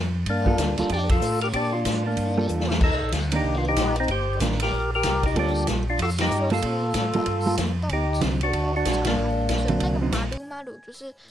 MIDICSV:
0, 0, Header, 1, 5, 480
1, 0, Start_track
1, 0, Key_signature, -2, "minor"
1, 0, Tempo, 318134
1, 400, Time_signature, 4, 2, 24, 8
1, 15655, End_track
2, 0, Start_track
2, 0, Title_t, "Tonewheel organ"
2, 0, Program_c, 0, 16
2, 444, Note_on_c, 0, 62, 69
2, 455, Note_on_c, 0, 58, 60
2, 1150, Note_off_c, 0, 58, 0
2, 1193, Note_on_c, 0, 65, 77
2, 1205, Note_off_c, 0, 62, 0
2, 1223, Note_on_c, 0, 62, 61
2, 1374, Note_off_c, 0, 62, 0
2, 1375, Note_off_c, 0, 65, 0
2, 1389, Note_on_c, 0, 67, 83
2, 1398, Note_on_c, 0, 62, 61
2, 1650, Note_off_c, 0, 67, 0
2, 1655, Note_off_c, 0, 62, 0
2, 1665, Note_on_c, 0, 69, 84
2, 1686, Note_on_c, 0, 65, 79
2, 2107, Note_off_c, 0, 69, 0
2, 2119, Note_off_c, 0, 65, 0
2, 2147, Note_on_c, 0, 70, 91
2, 2168, Note_on_c, 0, 67, 72
2, 2228, Note_off_c, 0, 70, 0
2, 2244, Note_off_c, 0, 67, 0
2, 2325, Note_on_c, 0, 67, 92
2, 2356, Note_on_c, 0, 62, 69
2, 2601, Note_on_c, 0, 65, 91
2, 2614, Note_off_c, 0, 62, 0
2, 2626, Note_off_c, 0, 67, 0
2, 2634, Note_on_c, 0, 62, 67
2, 3072, Note_off_c, 0, 62, 0
2, 3103, Note_off_c, 0, 65, 0
2, 3112, Note_on_c, 0, 62, 70
2, 3128, Note_on_c, 0, 58, 57
2, 3724, Note_off_c, 0, 62, 0
2, 3732, Note_off_c, 0, 58, 0
2, 4279, Note_on_c, 0, 69, 80
2, 4280, Note_on_c, 0, 63, 63
2, 4708, Note_off_c, 0, 63, 0
2, 4708, Note_off_c, 0, 69, 0
2, 5060, Note_on_c, 0, 63, 64
2, 5068, Note_on_c, 0, 67, 80
2, 5365, Note_off_c, 0, 63, 0
2, 5400, Note_on_c, 0, 65, 68
2, 5402, Note_off_c, 0, 67, 0
2, 5513, Note_off_c, 0, 65, 0
2, 5560, Note_on_c, 0, 67, 103
2, 5561, Note_on_c, 0, 63, 65
2, 5977, Note_off_c, 0, 63, 0
2, 5977, Note_off_c, 0, 67, 0
2, 6034, Note_on_c, 0, 63, 85
2, 6035, Note_on_c, 0, 60, 66
2, 6180, Note_off_c, 0, 60, 0
2, 6195, Note_off_c, 0, 63, 0
2, 6202, Note_on_c, 0, 67, 69
2, 6209, Note_on_c, 0, 72, 98
2, 6629, Note_off_c, 0, 67, 0
2, 6633, Note_off_c, 0, 72, 0
2, 6978, Note_on_c, 0, 70, 91
2, 6980, Note_on_c, 0, 67, 67
2, 7405, Note_off_c, 0, 70, 0
2, 7406, Note_off_c, 0, 67, 0
2, 7471, Note_on_c, 0, 70, 108
2, 7480, Note_on_c, 0, 67, 69
2, 7896, Note_off_c, 0, 67, 0
2, 7934, Note_on_c, 0, 67, 80
2, 7936, Note_off_c, 0, 70, 0
2, 7940, Note_on_c, 0, 63, 67
2, 8088, Note_off_c, 0, 67, 0
2, 8092, Note_off_c, 0, 63, 0
2, 8134, Note_on_c, 0, 67, 90
2, 8144, Note_on_c, 0, 62, 68
2, 8555, Note_off_c, 0, 67, 0
2, 8560, Note_off_c, 0, 62, 0
2, 8896, Note_on_c, 0, 65, 69
2, 8901, Note_on_c, 0, 62, 60
2, 9052, Note_off_c, 0, 62, 0
2, 9065, Note_off_c, 0, 65, 0
2, 9084, Note_on_c, 0, 69, 84
2, 9091, Note_on_c, 0, 65, 64
2, 9206, Note_off_c, 0, 69, 0
2, 9212, Note_off_c, 0, 65, 0
2, 9370, Note_on_c, 0, 67, 82
2, 9378, Note_on_c, 0, 63, 67
2, 9799, Note_off_c, 0, 67, 0
2, 9804, Note_off_c, 0, 63, 0
2, 9850, Note_on_c, 0, 69, 75
2, 9865, Note_on_c, 0, 65, 60
2, 11396, Note_off_c, 0, 69, 0
2, 11403, Note_off_c, 0, 65, 0
2, 11963, Note_on_c, 0, 67, 90
2, 11967, Note_on_c, 0, 63, 72
2, 12388, Note_off_c, 0, 67, 0
2, 12390, Note_off_c, 0, 63, 0
2, 12722, Note_on_c, 0, 66, 87
2, 12736, Note_on_c, 0, 62, 70
2, 13162, Note_off_c, 0, 62, 0
2, 13201, Note_off_c, 0, 66, 0
2, 13223, Note_on_c, 0, 66, 98
2, 13226, Note_on_c, 0, 62, 71
2, 13647, Note_off_c, 0, 62, 0
2, 13691, Note_off_c, 0, 66, 0
2, 13692, Note_on_c, 0, 58, 61
2, 13694, Note_on_c, 0, 62, 74
2, 15052, Note_off_c, 0, 58, 0
2, 15052, Note_off_c, 0, 62, 0
2, 15655, End_track
3, 0, Start_track
3, 0, Title_t, "Hollow-body jazz guitar"
3, 0, Program_c, 1, 26
3, 703, Note_on_c, 1, 55, 59
3, 710, Note_on_c, 1, 58, 55
3, 714, Note_on_c, 1, 65, 70
3, 720, Note_on_c, 1, 69, 64
3, 1150, Note_off_c, 1, 55, 0
3, 1153, Note_off_c, 1, 58, 0
3, 1155, Note_off_c, 1, 65, 0
3, 1158, Note_off_c, 1, 69, 0
3, 1185, Note_on_c, 1, 55, 60
3, 1193, Note_on_c, 1, 58, 61
3, 1197, Note_on_c, 1, 65, 65
3, 1203, Note_on_c, 1, 69, 74
3, 1347, Note_off_c, 1, 55, 0
3, 1351, Note_off_c, 1, 58, 0
3, 1353, Note_off_c, 1, 65, 0
3, 1356, Note_off_c, 1, 69, 0
3, 3582, Note_on_c, 1, 55, 53
3, 3588, Note_on_c, 1, 65, 61
3, 3590, Note_on_c, 1, 58, 52
3, 3596, Note_on_c, 1, 69, 64
3, 4208, Note_off_c, 1, 55, 0
3, 4211, Note_off_c, 1, 65, 0
3, 4212, Note_off_c, 1, 58, 0
3, 4215, Note_off_c, 1, 69, 0
3, 5015, Note_on_c, 1, 51, 60
3, 5026, Note_on_c, 1, 58, 60
3, 5036, Note_on_c, 1, 62, 66
3, 5644, Note_off_c, 1, 51, 0
3, 5650, Note_off_c, 1, 58, 0
3, 5655, Note_off_c, 1, 62, 0
3, 6658, Note_on_c, 1, 51, 57
3, 6666, Note_on_c, 1, 58, 59
3, 6673, Note_on_c, 1, 62, 55
3, 6914, Note_off_c, 1, 51, 0
3, 6919, Note_off_c, 1, 58, 0
3, 6922, Note_off_c, 1, 62, 0
3, 8089, Note_on_c, 1, 55, 60
3, 8094, Note_on_c, 1, 58, 54
3, 8102, Note_on_c, 1, 65, 58
3, 8103, Note_on_c, 1, 69, 55
3, 8800, Note_off_c, 1, 55, 0
3, 8802, Note_off_c, 1, 58, 0
3, 8806, Note_off_c, 1, 65, 0
3, 8807, Note_off_c, 1, 69, 0
3, 9826, Note_on_c, 1, 55, 61
3, 9829, Note_on_c, 1, 58, 66
3, 9836, Note_on_c, 1, 65, 67
3, 9841, Note_on_c, 1, 69, 71
3, 9987, Note_off_c, 1, 55, 0
3, 9988, Note_off_c, 1, 58, 0
3, 9992, Note_off_c, 1, 65, 0
3, 9994, Note_off_c, 1, 69, 0
3, 10783, Note_on_c, 1, 55, 60
3, 10791, Note_on_c, 1, 58, 65
3, 10795, Note_on_c, 1, 65, 66
3, 10804, Note_on_c, 1, 69, 68
3, 10945, Note_off_c, 1, 55, 0
3, 10949, Note_off_c, 1, 58, 0
3, 10951, Note_off_c, 1, 65, 0
3, 10955, Note_off_c, 1, 69, 0
3, 11255, Note_on_c, 1, 55, 52
3, 11265, Note_on_c, 1, 58, 59
3, 11270, Note_on_c, 1, 65, 69
3, 11275, Note_on_c, 1, 69, 67
3, 11421, Note_off_c, 1, 55, 0
3, 11426, Note_off_c, 1, 58, 0
3, 11428, Note_off_c, 1, 65, 0
3, 11431, Note_off_c, 1, 69, 0
3, 12388, Note_on_c, 1, 50, 55
3, 12390, Note_on_c, 1, 54, 51
3, 12402, Note_on_c, 1, 60, 62
3, 12405, Note_on_c, 1, 63, 60
3, 12657, Note_off_c, 1, 50, 0
3, 12659, Note_off_c, 1, 54, 0
3, 12665, Note_off_c, 1, 60, 0
3, 12666, Note_off_c, 1, 63, 0
3, 14620, Note_on_c, 1, 50, 56
3, 14623, Note_on_c, 1, 60, 62
3, 14624, Note_on_c, 1, 54, 64
3, 15066, Note_off_c, 1, 50, 0
3, 15068, Note_off_c, 1, 54, 0
3, 15068, Note_off_c, 1, 60, 0
3, 15105, Note_on_c, 1, 50, 60
3, 15116, Note_on_c, 1, 54, 63
3, 15117, Note_on_c, 1, 60, 64
3, 15124, Note_on_c, 1, 63, 72
3, 15265, Note_off_c, 1, 50, 0
3, 15271, Note_off_c, 1, 54, 0
3, 15272, Note_off_c, 1, 60, 0
3, 15275, Note_off_c, 1, 63, 0
3, 15655, End_track
4, 0, Start_track
4, 0, Title_t, "Tonewheel organ"
4, 0, Program_c, 2, 16
4, 0, Note_on_c, 2, 41, 74
4, 385, Note_off_c, 2, 41, 0
4, 397, Note_on_c, 2, 43, 78
4, 865, Note_off_c, 2, 43, 0
4, 879, Note_on_c, 2, 38, 90
4, 1151, Note_off_c, 2, 38, 0
4, 1169, Note_on_c, 2, 38, 39
4, 1263, Note_off_c, 2, 38, 0
4, 1358, Note_on_c, 2, 41, 76
4, 1825, Note_off_c, 2, 41, 0
4, 1835, Note_on_c, 2, 45, 72
4, 2304, Note_off_c, 2, 45, 0
4, 2322, Note_on_c, 2, 46, 73
4, 2788, Note_off_c, 2, 46, 0
4, 2795, Note_on_c, 2, 45, 82
4, 3264, Note_off_c, 2, 45, 0
4, 3280, Note_on_c, 2, 43, 71
4, 3746, Note_off_c, 2, 43, 0
4, 3763, Note_on_c, 2, 40, 76
4, 4228, Note_off_c, 2, 40, 0
4, 4237, Note_on_c, 2, 39, 81
4, 4395, Note_off_c, 2, 39, 0
4, 4399, Note_on_c, 2, 36, 54
4, 4551, Note_on_c, 2, 34, 54
4, 4560, Note_off_c, 2, 36, 0
4, 4705, Note_off_c, 2, 34, 0
4, 4715, Note_on_c, 2, 38, 83
4, 5184, Note_off_c, 2, 38, 0
4, 5199, Note_on_c, 2, 36, 76
4, 5666, Note_off_c, 2, 36, 0
4, 5679, Note_on_c, 2, 34, 78
4, 6146, Note_off_c, 2, 34, 0
4, 6162, Note_on_c, 2, 31, 79
4, 6627, Note_off_c, 2, 31, 0
4, 6641, Note_on_c, 2, 33, 91
4, 7106, Note_off_c, 2, 33, 0
4, 7119, Note_on_c, 2, 34, 66
4, 7585, Note_off_c, 2, 34, 0
4, 7602, Note_on_c, 2, 36, 74
4, 8066, Note_off_c, 2, 36, 0
4, 8083, Note_on_c, 2, 38, 77
4, 8547, Note_off_c, 2, 38, 0
4, 8562, Note_on_c, 2, 34, 91
4, 9026, Note_off_c, 2, 34, 0
4, 9039, Note_on_c, 2, 41, 72
4, 9505, Note_off_c, 2, 41, 0
4, 9523, Note_on_c, 2, 43, 78
4, 9986, Note_off_c, 2, 43, 0
4, 9995, Note_on_c, 2, 46, 82
4, 10462, Note_off_c, 2, 46, 0
4, 10482, Note_on_c, 2, 45, 86
4, 10754, Note_off_c, 2, 45, 0
4, 10777, Note_on_c, 2, 45, 39
4, 10869, Note_off_c, 2, 45, 0
4, 10962, Note_on_c, 2, 43, 73
4, 11425, Note_off_c, 2, 43, 0
4, 11439, Note_on_c, 2, 41, 74
4, 11904, Note_off_c, 2, 41, 0
4, 11916, Note_on_c, 2, 38, 81
4, 12382, Note_off_c, 2, 38, 0
4, 12397, Note_on_c, 2, 36, 87
4, 12863, Note_off_c, 2, 36, 0
4, 12876, Note_on_c, 2, 38, 69
4, 13342, Note_off_c, 2, 38, 0
4, 13357, Note_on_c, 2, 34, 76
4, 13823, Note_off_c, 2, 34, 0
4, 13844, Note_on_c, 2, 33, 80
4, 14306, Note_off_c, 2, 33, 0
4, 14320, Note_on_c, 2, 34, 89
4, 14784, Note_off_c, 2, 34, 0
4, 14798, Note_on_c, 2, 36, 76
4, 15264, Note_off_c, 2, 36, 0
4, 15283, Note_on_c, 2, 34, 73
4, 15548, Note_off_c, 2, 34, 0
4, 15566, Note_on_c, 2, 34, 38
4, 15655, Note_off_c, 2, 34, 0
4, 15655, End_track
5, 0, Start_track
5, 0, Title_t, "Drums"
5, 394, Note_on_c, 9, 51, 55
5, 400, Note_on_c, 9, 36, 20
5, 545, Note_off_c, 9, 51, 0
5, 551, Note_off_c, 9, 36, 0
5, 694, Note_on_c, 9, 36, 55
5, 845, Note_off_c, 9, 36, 0
5, 878, Note_on_c, 9, 44, 46
5, 878, Note_on_c, 9, 51, 61
5, 881, Note_on_c, 9, 36, 24
5, 885, Note_on_c, 9, 38, 62
5, 1028, Note_off_c, 9, 44, 0
5, 1028, Note_off_c, 9, 51, 0
5, 1032, Note_off_c, 9, 36, 0
5, 1036, Note_off_c, 9, 38, 0
5, 1171, Note_on_c, 9, 51, 45
5, 1322, Note_off_c, 9, 51, 0
5, 1350, Note_on_c, 9, 51, 54
5, 1358, Note_on_c, 9, 36, 23
5, 1500, Note_off_c, 9, 51, 0
5, 1509, Note_off_c, 9, 36, 0
5, 1651, Note_on_c, 9, 51, 66
5, 1655, Note_on_c, 9, 36, 73
5, 1802, Note_off_c, 9, 51, 0
5, 1806, Note_off_c, 9, 36, 0
5, 1834, Note_on_c, 9, 44, 59
5, 1985, Note_off_c, 9, 44, 0
5, 2131, Note_on_c, 9, 51, 43
5, 2281, Note_off_c, 9, 51, 0
5, 2315, Note_on_c, 9, 51, 56
5, 2320, Note_on_c, 9, 36, 20
5, 2466, Note_off_c, 9, 51, 0
5, 2471, Note_off_c, 9, 36, 0
5, 2793, Note_on_c, 9, 44, 45
5, 2793, Note_on_c, 9, 51, 58
5, 2798, Note_on_c, 9, 36, 24
5, 2800, Note_on_c, 9, 38, 58
5, 2944, Note_off_c, 9, 44, 0
5, 2944, Note_off_c, 9, 51, 0
5, 2949, Note_off_c, 9, 36, 0
5, 2951, Note_off_c, 9, 38, 0
5, 3271, Note_on_c, 9, 51, 51
5, 3279, Note_on_c, 9, 36, 16
5, 3422, Note_off_c, 9, 51, 0
5, 3430, Note_off_c, 9, 36, 0
5, 3753, Note_on_c, 9, 44, 52
5, 3904, Note_off_c, 9, 44, 0
5, 3923, Note_on_c, 9, 38, 52
5, 4073, Note_off_c, 9, 38, 0
5, 4079, Note_on_c, 9, 38, 65
5, 4230, Note_off_c, 9, 38, 0
5, 4236, Note_on_c, 9, 49, 68
5, 4238, Note_on_c, 9, 36, 67
5, 4387, Note_off_c, 9, 49, 0
5, 4389, Note_off_c, 9, 36, 0
5, 4712, Note_on_c, 9, 44, 50
5, 4712, Note_on_c, 9, 51, 61
5, 4718, Note_on_c, 9, 36, 19
5, 4720, Note_on_c, 9, 38, 55
5, 4863, Note_off_c, 9, 44, 0
5, 4863, Note_off_c, 9, 51, 0
5, 4869, Note_off_c, 9, 36, 0
5, 4871, Note_off_c, 9, 38, 0
5, 5003, Note_on_c, 9, 51, 66
5, 5154, Note_off_c, 9, 51, 0
5, 5199, Note_on_c, 9, 36, 17
5, 5350, Note_off_c, 9, 36, 0
5, 5680, Note_on_c, 9, 44, 57
5, 5680, Note_on_c, 9, 51, 61
5, 5681, Note_on_c, 9, 36, 19
5, 5687, Note_on_c, 9, 38, 70
5, 5831, Note_off_c, 9, 44, 0
5, 5831, Note_off_c, 9, 51, 0
5, 5832, Note_off_c, 9, 36, 0
5, 5838, Note_off_c, 9, 38, 0
5, 5971, Note_on_c, 9, 51, 41
5, 6122, Note_off_c, 9, 51, 0
5, 6157, Note_on_c, 9, 51, 55
5, 6163, Note_on_c, 9, 36, 18
5, 6308, Note_off_c, 9, 51, 0
5, 6313, Note_off_c, 9, 36, 0
5, 6642, Note_on_c, 9, 44, 55
5, 6642, Note_on_c, 9, 51, 57
5, 6643, Note_on_c, 9, 36, 21
5, 6650, Note_on_c, 9, 38, 62
5, 6793, Note_off_c, 9, 44, 0
5, 6793, Note_off_c, 9, 51, 0
5, 6794, Note_off_c, 9, 36, 0
5, 6801, Note_off_c, 9, 38, 0
5, 6810, Note_on_c, 9, 38, 26
5, 6935, Note_on_c, 9, 51, 64
5, 6961, Note_off_c, 9, 38, 0
5, 6970, Note_on_c, 9, 38, 43
5, 7086, Note_off_c, 9, 51, 0
5, 7121, Note_off_c, 9, 38, 0
5, 7122, Note_on_c, 9, 36, 20
5, 7273, Note_off_c, 9, 36, 0
5, 7593, Note_on_c, 9, 44, 53
5, 7593, Note_on_c, 9, 51, 69
5, 7601, Note_on_c, 9, 36, 24
5, 7601, Note_on_c, 9, 38, 66
5, 7744, Note_off_c, 9, 44, 0
5, 7744, Note_off_c, 9, 51, 0
5, 7752, Note_off_c, 9, 36, 0
5, 7752, Note_off_c, 9, 38, 0
5, 7895, Note_on_c, 9, 51, 40
5, 7897, Note_on_c, 9, 36, 50
5, 8046, Note_off_c, 9, 51, 0
5, 8048, Note_off_c, 9, 36, 0
5, 8084, Note_on_c, 9, 36, 19
5, 8086, Note_on_c, 9, 51, 50
5, 8235, Note_off_c, 9, 36, 0
5, 8237, Note_off_c, 9, 51, 0
5, 8555, Note_on_c, 9, 44, 52
5, 8555, Note_on_c, 9, 51, 55
5, 8562, Note_on_c, 9, 36, 18
5, 8563, Note_on_c, 9, 38, 59
5, 8706, Note_off_c, 9, 44, 0
5, 8706, Note_off_c, 9, 51, 0
5, 8713, Note_off_c, 9, 36, 0
5, 8714, Note_off_c, 9, 38, 0
5, 9039, Note_on_c, 9, 51, 61
5, 9042, Note_on_c, 9, 36, 22
5, 9190, Note_off_c, 9, 51, 0
5, 9193, Note_off_c, 9, 36, 0
5, 9330, Note_on_c, 9, 51, 67
5, 9338, Note_on_c, 9, 38, 71
5, 9481, Note_off_c, 9, 51, 0
5, 9489, Note_off_c, 9, 38, 0
5, 9516, Note_on_c, 9, 44, 49
5, 9667, Note_off_c, 9, 44, 0
5, 9807, Note_on_c, 9, 51, 39
5, 9957, Note_off_c, 9, 51, 0
5, 9993, Note_on_c, 9, 51, 61
5, 10000, Note_on_c, 9, 36, 21
5, 10144, Note_off_c, 9, 51, 0
5, 10151, Note_off_c, 9, 36, 0
5, 10469, Note_on_c, 9, 44, 53
5, 10469, Note_on_c, 9, 51, 63
5, 10477, Note_on_c, 9, 38, 57
5, 10478, Note_on_c, 9, 36, 20
5, 10620, Note_off_c, 9, 44, 0
5, 10620, Note_off_c, 9, 51, 0
5, 10628, Note_off_c, 9, 38, 0
5, 10629, Note_off_c, 9, 36, 0
5, 10763, Note_on_c, 9, 51, 48
5, 10914, Note_off_c, 9, 51, 0
5, 10951, Note_on_c, 9, 51, 53
5, 10959, Note_on_c, 9, 36, 16
5, 11101, Note_off_c, 9, 51, 0
5, 11110, Note_off_c, 9, 36, 0
5, 11429, Note_on_c, 9, 44, 52
5, 11429, Note_on_c, 9, 51, 62
5, 11436, Note_on_c, 9, 38, 63
5, 11438, Note_on_c, 9, 36, 18
5, 11580, Note_off_c, 9, 44, 0
5, 11580, Note_off_c, 9, 51, 0
5, 11587, Note_off_c, 9, 38, 0
5, 11589, Note_off_c, 9, 36, 0
5, 11910, Note_on_c, 9, 51, 55
5, 11918, Note_on_c, 9, 36, 19
5, 12061, Note_off_c, 9, 51, 0
5, 12069, Note_off_c, 9, 36, 0
5, 12392, Note_on_c, 9, 44, 48
5, 12392, Note_on_c, 9, 51, 55
5, 12397, Note_on_c, 9, 36, 16
5, 12399, Note_on_c, 9, 38, 54
5, 12543, Note_off_c, 9, 44, 0
5, 12543, Note_off_c, 9, 51, 0
5, 12548, Note_off_c, 9, 36, 0
5, 12550, Note_off_c, 9, 38, 0
5, 12686, Note_on_c, 9, 51, 49
5, 12837, Note_off_c, 9, 51, 0
5, 12875, Note_on_c, 9, 51, 53
5, 12879, Note_on_c, 9, 36, 20
5, 13026, Note_off_c, 9, 51, 0
5, 13030, Note_off_c, 9, 36, 0
5, 13358, Note_on_c, 9, 44, 52
5, 13358, Note_on_c, 9, 51, 62
5, 13361, Note_on_c, 9, 36, 21
5, 13365, Note_on_c, 9, 38, 61
5, 13508, Note_off_c, 9, 44, 0
5, 13508, Note_off_c, 9, 51, 0
5, 13512, Note_off_c, 9, 36, 0
5, 13516, Note_off_c, 9, 38, 0
5, 13648, Note_on_c, 9, 51, 62
5, 13656, Note_on_c, 9, 38, 73
5, 13799, Note_off_c, 9, 51, 0
5, 13807, Note_off_c, 9, 38, 0
5, 14315, Note_on_c, 9, 44, 49
5, 14315, Note_on_c, 9, 51, 61
5, 14321, Note_on_c, 9, 36, 19
5, 14323, Note_on_c, 9, 38, 61
5, 14466, Note_off_c, 9, 44, 0
5, 14466, Note_off_c, 9, 51, 0
5, 14472, Note_off_c, 9, 36, 0
5, 14474, Note_off_c, 9, 38, 0
5, 14608, Note_on_c, 9, 51, 48
5, 14759, Note_off_c, 9, 51, 0
5, 14790, Note_on_c, 9, 51, 58
5, 14799, Note_on_c, 9, 36, 20
5, 14941, Note_off_c, 9, 51, 0
5, 14950, Note_off_c, 9, 36, 0
5, 15275, Note_on_c, 9, 44, 55
5, 15275, Note_on_c, 9, 51, 65
5, 15281, Note_on_c, 9, 36, 19
5, 15283, Note_on_c, 9, 38, 61
5, 15426, Note_off_c, 9, 44, 0
5, 15426, Note_off_c, 9, 51, 0
5, 15432, Note_off_c, 9, 36, 0
5, 15434, Note_off_c, 9, 38, 0
5, 15574, Note_on_c, 9, 51, 39
5, 15655, Note_off_c, 9, 51, 0
5, 15655, End_track
0, 0, End_of_file